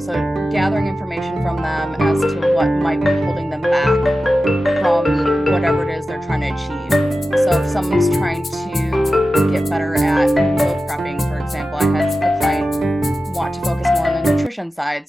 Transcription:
Already playing: kora G2 C4 A4 A#4 C5, balafon A#4
0.14 double bass D2, kora D3
0.36 kora G4
0.55 double bass G1, kora G3
0.76 double bass F1, kora A4
1.17 kora F3
1.36 double bass C2, kora A4
1.57 kora C4
1.78 kora A#4
1.98 double bass G1, kora G2, balafon G4
2.20 balafon A#4, kora C5
2.42 balafon C5
2.60 double bass D2, kora D3
2.81 kora G4
3.01 double bass G1, kora G3
3.06 balafon D5
3.22 double bass F1, kora A4
3.63 kora F3, balafon C5
3.83 double bass C2, kora A4
3.87 balafon A4
4.03 kora C4, balafon D5
4.23 kora A#4, balafon C5
4.44 double bass G1, kora G2, balafon A#4
4.65 kora C5, balafon D5
4.76 balafon D5
4.84 balafon C5
5.05 double bass D2, kora D3, balafon A#4
5.19 balafon A#4
5.26 kora G4, balafon A4
5.46 double bass G1, kora G3, balafon A#4
5.66 double bass F1, balafon A4, kora A4
6.08 kora F3
6.28 double bass C2, kora A4
6.50 kora C4
6.70 kora A#4
6.89 double bass G1, kora G2, balafon D5, shaker
7.11 kora E5, shaker
7.22 shaker
7.31 kora G4, balafon C5
7.50 double bass D2, kora D3, balafon A#4, shaker
7.63 shaker
7.71 kora D5
7.83 shaker
7.91 double bass G1, kora G3, balafon F4
8.12 double bass F1, kora A4, shaker
8.34 shaker
8.45 shaker
8.53 kora F3
8.72 double bass C2, kora C5, shaker
8.93 kora C4, balafon G4
9.05 shaker
9.13 kora F4, balafon A4
9.34 double bass G1, kora G2, balafon A#4, shaker
9.55 kora E5, shaker
9.66 shaker
9.74 kora G4
9.95 double bass D2, kora D3, shaker
10.07 shaker
10.15 balafon C5, kora D5
10.28 shaker
10.36 double bass G1, kora G3, balafon E5
10.57 double bass F1, kora A4, balafon D5, shaker
10.68 shaker
10.78 shaker
10.88 shaker
10.98 kora F3
11.18 double bass C2, kora C5, shaker
11.40 kora C4
11.50 shaker
11.60 kora F4
11.80 double bass G1, kora G2, shaker
12.00 balafon E5, kora E5, shaker
12.11 shaker
12.21 kora G4, balafon F5
12.40 double bass D2, kora D3, balafon G5, shaker
12.53 shaker
12.61 kora D5
12.72 shaker
12.81 double bass G1, kora G3
13.02 double bass F1, kora A4, shaker
13.14 shaker
13.25 shaker
13.34 shaker
13.42 kora F3
13.63 double bass C2, kora C5, shaker
13.84 kora C4, balafon F5
13.95 shaker
14.04 kora F4, balafon E5
14.24 double bass G1, kora G2, balafon D5, shaker

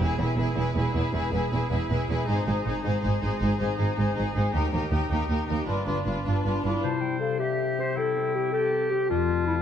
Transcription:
0.00 viola section E4, violin section G#4 B4
0.19 double bass section E1, cello section E2, viola section E4, violin section G#4 B4
0.37 double bass section E1, cello section E2, viola section E4, violin section G#4 B4
0.55 double bass section E1, cello section E2, viola section E4, violin section G#4 B4
0.75 double bass section E1, cello section E2, viola section E4, violin section G#4 B4
0.94 double bass section E1, cello section E2, viola section E4, violin section G#4 B4
1.13 double bass section E1, cello section E2, viola section E4, violin section G#4 B4
1.32 double bass section E1, cello section E2, viola section E4, violin section G#4 B4
1.50 double bass section E1, cello section E2, viola section E4, violin section G#4 B4
1.69 double bass section E1, cello section E2, viola section E4, violin section G#4 B4
1.89 double bass section E1, cello section E2, viola section E4, violin section G#4 B4
2.08 double bass section E1, cello section E2, viola section E4, violin section G#4 B4
2.27 double bass section G#1, cello section G#2, viola section D#4, violin section G#4 C5
2.46 double bass section G#1, cello section G#2, viola section D#4, violin section G#4 C5
2.65 double bass section G#1, cello section G#2, viola section D#4, violin section G#4 C5
2.84 double bass section G#1, cello section G#2, viola section D#4, violin section G#4 C5
3.02 double bass section G#1, cello section G#2, viola section D#4, violin section G#4 C5
3.21 double bass section G#1, cello section G#2, viola section D#4, violin section G#4 C5
3.39 double bass section G#1, cello section G#2, viola section D#4, violin section G#4 C5
3.59 double bass section G#1, cello section G#2, viola section D#4, violin section G#4 C5
3.76 double bass section G#1, cello section G#2, viola section D#4, violin section G#4 C5
3.95 double bass section G#1, cello section G#2, viola section D#4, violin section G#4 C5
4.14 double bass section G#1, cello section G#2, viola section D#4, violin section G#4 C5
4.33 double bass section G#1, cello section G#2, viola section D#4, violin section G#4 C5
4.52 cello section D#2, double bass section D#2, viola section D#4, violin section G4 A#4
4.72 cello section D#2, double bass section D#2, viola section D#4, violin section G4 A#4
4.91 double bass section D#2, cello section D#2, viola section D#4, violin section G4 A#4
5.09 double bass section D#2, cello section D#2, viola section D#4, violin section G4 A#4
5.29 double bass section D#2, cello section D#2, viola section D#4, violin section G4 A#4
5.47 double bass section D#2, cello section D#2, viola section D#4, violin section G4 A#4
5.65 double bass section G1, cello section G2, viola section D4, violin section F4 B4
5.86 double bass section G1, cello section G2, viola section D4, violin section F4 B4
6.04 double bass section G1, cello section G2, viola section D4, violin section F4 B4
6.24 double bass section G1, cello section G2, clarinet D4, viola section D4, violin section F4 B4
6.44 double bass section G1, cello section G2, viola section D4, violin section F4 B4
6.63 double bass section G1, cello section G2, viola section D4, clarinet E4, violin section F4 B4
6.83 harp C3, oboe C5, flute A5
7.01 harp G3, flute G5
7.20 harp G4, clarinet A4, flute F5
7.39 clarinet G4, oboe G4, harp C5, flute E5
7.58 harp G4
7.78 harp C4, clarinet C5
7.95 harp G3, oboe E4, clarinet A4, flute G5
8.15 harp C4
8.34 harp G4, clarinet G4
8.52 oboe G4, clarinet A4, harp C5
8.71 harp G4
8.91 harp C4, clarinet G4
9.09 harp F2, clarinet F4, oboe F4, flute A5
9.30 harp A3
9.46 clarinet E4, harp F4

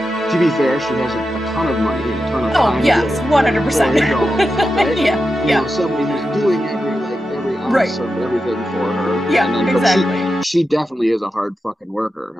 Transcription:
Already playing: ambient pad A3 E4 B4 C#5
0.07 synth drone D2, ambient pad D3
1.67 ambient pad F#4
6.28 synth drone F#2, ambient pad F#3
6.50 ambient pad C#4
7.18 ambient pad G#4
7.28 ambient pad A4

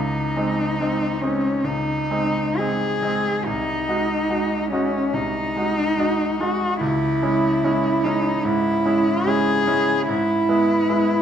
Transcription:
Already playing: grand piano C#2, cello D#4
0.36 grand piano G#3 C4 D#4
0.81 grand piano G#3 C4 D#4
1.21 grand piano G#3 C4 D#4, cello C#4
1.64 grand piano C#2, cello D#4
2.11 grand piano G#3 C4 D#4
2.58 grand piano G#3 C4 D#4, cello G#4
3.02 grand piano G#3 C4 D#4
3.45 grand piano C2, cello D#4
3.88 grand piano G#3 D#4 F#4
4.30 grand piano G#3 D#4 F#4
4.71 grand piano G#3 D#4 F#4, cello C#4
5.14 grand piano C2, cello D#4
5.56 grand piano G#3 D#4 F#4
5.98 grand piano G#3 D#4 F#4
6.40 grand piano G#3 D#4 F#4, cello F#4
6.81 grand piano C#2, cello E4
7.22 grand piano G#3 C#4 E4
7.64 grand piano G#3 C#4 E4
8.04 grand piano G#3 C#4 E4, cello D#4
8.43 grand piano G#2, cello E4
8.86 grand piano G#3 C#4 E4
9.26 grand piano G#3 C#4 E4, cello G#4
9.67 grand piano G#3 C#4 E4
10.08 grand piano G#2, cello E4
10.49 grand piano G#3 B3 E4
10.89 grand piano G#3 B3 E4

